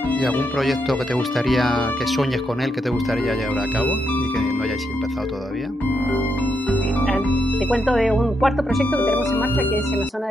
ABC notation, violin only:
X:1
M:5/8
L:1/8
Q:1/4=104
K:Gdor
V:1 name="Violin"
e d f e d | d4 z | c'2 e'2 d' | c'3 z2 |
c'2 e'2 d' | e'3 z2 | d'2 f'2 e' |]